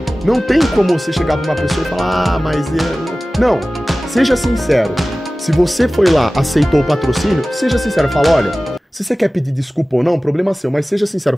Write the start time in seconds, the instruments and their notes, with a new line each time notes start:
Already playing: string machine F3 G#3 C4 D#4, analog polysynth D#4 G4 G#4 C5
0.07 analog synth bass F1, clean electric guitar A#3, kick, closed hi-hat
0.21 closed hi-hat
0.35 alto saxophone C5, muted clean electric guitar stroke, closed hi-hat
0.48 analog synth bass G#1, clean electric guitar C4, closed hi-hat
0.61 analog synth bass F1, alto saxophone A#4, muted clean electric guitar stroke, kick, snare, clap, closed hi-hat
0.75 clean electric guitar C4, alto saxophone G#4, closed hi-hat
0.89 clean electric guitar D#4, alto saxophone C5, closed hi-hat
1.02 closed hi-hat
1.16 analog synth bass F2, clean electric guitar C4, alto saxophone G#4, kick, closed hi-hat
1.30 analog synth bass D#2, alto saxophone A#4, closed hi-hat
1.44 alto saxophone C5, muted clean electric guitar stroke, closed hi-hat
1.57 analog synth bass F2, clean electric guitar F4, closed hi-hat
1.71 alto saxophone G#4, kick, snare, clap, closed hi-hat
1.85 analog synth bass F1, alto saxophone C5, closed hi-hat
1.98 analog synth bass G#1, clean electric guitar C4, alto saxophone A#4, closed hi-hat
2.12 analog synth bass F1, closed hi-hat
2.25 analog synth bass A#1, string machine G#3 A#3 C#4, clean electric guitar A#3, analog polysynth C#4 F4 G#4 C5, kick, closed hi-hat
2.40 alto saxophone G#4
2.53 alto saxophone G#4, muted clean electric guitar stroke, closed hi-hat
2.66 analog synth bass C#2, clean electric guitar C#4, closed hi-hat
2.80 analog synth bass A#1, alto saxophone A#4, muted clean electric guitar stroke, kick, snare, clap, closed hi-hat
2.93 clean electric guitar C#4, alto saxophone G#4, closed hi-hat
3.07 clean electric guitar D#4, alto saxophone F4, closed hi-hat
3.21 closed hi-hat
3.34 clean electric guitar C#4, alto saxophone D#4, kick, closed hi-hat
3.47 alto saxophone E4 F4, muted clean electric guitar stroke
3.62 analog synth bass A#1, alto saxophone G#4, closed hi-hat
3.75 clean electric guitar F4, closed hi-hat
3.89 analog synth bass A#2, kick, snare, clap, closed hi-hat
4.03 alto saxophone C#4, clean electric guitar D#4, closed hi-hat
4.16 analog synth bass A#1, alto saxophone F4, muted clean electric guitar stroke, closed hi-hat
4.30 analog synth bass F1, clean electric guitar C#4, closed hi-hat
4.44 analog synth bass A#1, clean electric guitar A#3, kick, closed hi-hat
4.58 alto saxophone D#4
4.71 muted clean electric guitar stroke, closed hi-hat
4.85 analog synth bass G#1, clean electric guitar C#4, closed hi-hat
4.98 analog synth bass A#1, muted clean electric guitar stroke, kick, snare, clap, closed hi-hat
5.12 clean electric guitar C#4, closed hi-hat
5.26 clean electric guitar D#4, closed hi-hat
5.39 closed hi-hat
5.53 clean electric guitar C#4, kick, closed hi-hat
5.80 analog synth bass D#2, muted clean electric guitar stroke, closed hi-hat
5.94 clean electric guitar F4, closed hi-hat
6.07 analog synth bass F2, kick, snare, clap, closed hi-hat
6.21 closed hi-hat
6.34 analog synth bass F1, string machine F3 D#4 G4 A4, clean electric guitar C4, analog polysynth D#4 G4 A4 C5, closed hi-hat
6.49 closed hi-hat
6.62 clean electric guitar F4, alto saxophone F4, kick, closed hi-hat
6.89 alto saxophone A4, muted clean electric guitar stroke, closed hi-hat
7.03 analog synth bass C2, clean electric guitar C4, closed hi-hat
7.16 analog synth bass D#2, muted clean electric guitar stroke, kick, snare, clap, closed hi-hat
7.30 clean electric guitar C4, closed hi-hat
7.44 clean electric guitar D#4, alto saxophone C5, closed hi-hat
7.58 closed hi-hat
7.71 clean electric guitar C4, kick, closed hi-hat
7.85 muted clean electric guitar stroke
7.99 analog synth bass C2, alto saxophone F5, closed hi-hat
8.12 clean electric guitar F4, closed hi-hat
8.25 analog synth bass F2, kick, snare, clap, closed hi-hat
8.39 clean electric guitar D#4, closed hi-hat
8.53 analog synth bass A1, string machine F4, alto saxophone D#5, muted clean electric guitar stroke, closed hi-hat
8.66 analog synth bass C2, clean electric guitar C4, closed hi-hat